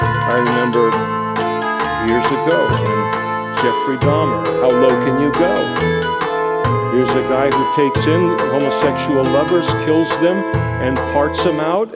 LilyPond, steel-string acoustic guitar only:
\new Staff \with { instrumentName = "Steel-string acoustic guitar" } { \time 9/8 \key a \minor \tempo 4. = 46 d8 <d' f' a'>8 a8 <d' f' a'>8 d8 <d' f' a'>8 a8 <d' f'>8 <a d' f'>8 | e8 <d' b' e''>8 b,8 <d' e' gis'>8 e8 <d' e''>8 b,8 <d' e' gis'>8 <d' e' gis'>8 | a8 <a' c'' e''>8 c8 <e' a' c''>8 a8 <e' a' c''>8 e8 <e' a' c''>8 <e' a' c''>8 | }